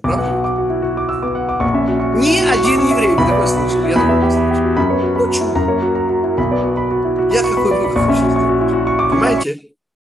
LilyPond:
<<
  \new Staff \with { instrumentName = "Grand piano" } { \time 6/8 \key b \minor \tempo 4. = 76 << { r2 e'''16 r8. | r2 d'''16 r8. | b''8 r4 b''8 r4 | b''8 r4 ais''8 r4 |
r2 cis'''16 r8. | r2 d'''16 r8. | } \\ { d'''16 fis''16 fis'16 d'''16 fis'16 e'16 fis'16 d'''8 d'''16 fis''16 d'''16 | cis'''16 e''16 fis'16 cis'''16 fis'16 e'16 fis'16 cis'''8 cis'''16 e''16 cis'''16 | r16 d''16 fis'16 b''16 fis'16 e'16 r16 e''16 g'16 b''16 g'16 fis'16 | r16 cis''16 fis'16 b''16 fis'16 e'16 r16 cis''16 fis'16 ais''16 fis'16 e'16 |
b''16 d''16 fis'16 b''16 fis'16 e'16 fis'16 b''8 b''16 d''16 b''16 | cis'''16 e''16 fis'16 cis'''16 fis'16 e'16 fis'16 cis'''8 cis'''16 e''16 cis'''16 | } >> }
  \new Staff \with { instrumentName = "Grand piano" } { \time 6/8 \key b \minor b,,16 b8 r4. b8 r16 | ais,,16 cis'8 r4. cis'8 r16 | b,,16 b8 r8. e,16 b8 r8. | fis,16 b8 r8. fis,16 ais8 r8. |
b,,16 b8 r4. b8 r16 | ais,,16 cis'8 r4. cis'8 r16 | }
>>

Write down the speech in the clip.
правда ведь? Ни один еврей, вы такое слышали? Я такого не слышал. Ну, чудо. Я какой вывод хочу сделать? Понимаете?